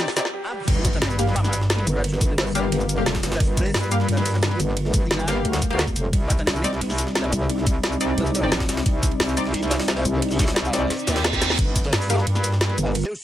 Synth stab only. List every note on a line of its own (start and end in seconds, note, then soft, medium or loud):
0.17 0.23 C4 medium
0.17 0.23 D#4 medium
0.17 0.23 D5 loud
1.19 1.25 A#3 medium
1.19 1.25 G4 medium
1.19 1.25 F5 medium
2.55 2.96 A#3 medium
2.55 2.96 G4 medium
2.55 2.96 F5 loud
2.98 3.04 A#3 medium
2.98 3.04 G4 medium
2.98 3.04 F5 medium
3.91 3.98 A#3 medium
3.91 3.98 G4 medium
3.91 3.98 F5 medium
5.28 5.68 A#3 medium
5.28 5.68 G4 medium
5.28 5.68 F5 loud
5.70 5.77 A#3 medium
5.70 5.77 G4 medium
5.70 5.77 F5 medium
6.64 6.71 C4 medium
6.64 6.71 D#4 medium
6.64 6.71 D5 medium
8.01 8.41 C4 medium
8.01 8.41 D#4 medium
8.01 8.41 D5 loud
8.43 8.50 C4 medium
8.43 8.50 D#4 medium
8.43 8.50 D5 medium
9.37 9.43 C4 medium
9.37 9.43 D#4 medium
9.37 9.43 D5 medium
10.73 11.14 C4 medium
10.73 11.14 D#4 medium
10.73 11.14 D5 loud
12.10 12.16 A#3 medium
12.10 12.16 G4 medium
12.10 12.16 F5 medium